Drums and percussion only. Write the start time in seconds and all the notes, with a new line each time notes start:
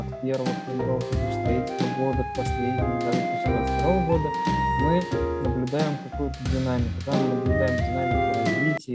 0.34 ride
0.46 snare, hi-hat pedal, ride
0.68 snare
1.01 ride
1.12 kick, ride
1.46 kick, snare
1.67 ride
1.79 snare, hi-hat pedal, ride
2.13 kick
2.35 ride
2.45 kick, ride
2.78 kick
3.01 ride
3.12 snare, hi-hat pedal, ride
3.35 snare
3.46 kick
3.67 ride
3.79 ride
4.12 kick, snare
4.34 snare, ride
4.45 snare, hi-hat pedal, ride
4.79 kick
5.01 ride
5.12 kick, ride
5.45 kick
5.67 ride
5.79 snare, hi-hat pedal, ride
6.34 ride
6.45 kick, crash, ride
6.79 kick, snare
7.01 ride
7.12 snare, hi-hat pedal, ride
7.46 kick
7.68 ride
7.78 kick, ride
8.11 kick
8.34 ride
8.45 snare, hi-hat pedal, ride
8.68 snare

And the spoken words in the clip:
от первых номеров 2003 года к последним, да, 2022 года, мы наблюдаем какую-то динамику, да, мы наблюдаем динамику развития,